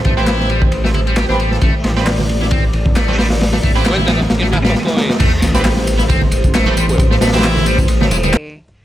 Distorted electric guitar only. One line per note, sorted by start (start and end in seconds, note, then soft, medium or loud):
0.05 0.13 A3 medium
0.17 0.49 E4 loud
0.50 0.61 G3 medium
0.84 0.88 A3 medium
0.94 0.99 E4 loud
1.07 1.16 G3 medium
1.17 1.25 G4 medium
1.29 1.38 D4 medium
1.39 1.51 G3 medium
1.52 1.56 A4 medium
1.62 1.73 A3 medium
2.41 2.45 E4 medium
2.51 2.63 C4 medium
2.96 3.07 A3 loud
3.08 3.15 A3 medium
3.18 3.26 G3 loud
3.53 3.57 A3 medium
3.63 3.71 A3 medium
3.75 4.07 E4 loud
4.08 4.19 G3 medium
4.42 4.46 A3 medium
4.53 4.57 E4 loud
4.65 4.74 G3 medium
5.20 5.31 A3 medium
5.99 6.03 E4 medium
6.10 6.21 C4 medium
6.54 6.65 A3 loud
6.67 6.73 A3 medium
6.77 6.85 G3 loud
7.11 7.15 A3 medium
7.22 7.29 A3 medium
7.34 7.65 E4 loud
7.66 7.78 G3 medium
8.01 8.05 A3 medium
8.11 8.16 E4 loud
8.23 8.32 G3 medium
8.34 8.37 G4 medium